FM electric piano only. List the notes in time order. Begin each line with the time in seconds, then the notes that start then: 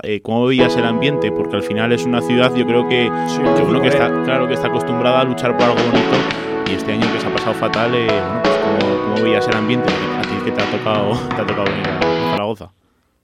0.58 E3 B3 E4 G#4 B4
3.44 E3 B3 E4 G#4 C#5
5.93 E3 C#4 E4 F#4 A4
8.08 B4 E5
8.44 G#4 C#5
8.62 E4 A4
8.79 B2 B3 D#4 F#4 B4
12.01 E3 B3 E4 G#4 B4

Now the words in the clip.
Eh, ¿Cómo veías el ambiente? Porque al final es una ciudad, yo creo que, uno que está, claro, que está acostumbrada a luchar por algo bonito y este año que se ha pasado fatal, eh, bueno, pues ¿cómo, ¿cómo veías el ambiente? Aquí, a ti que te ha tocado, te ha tocado venir a Zaragoza.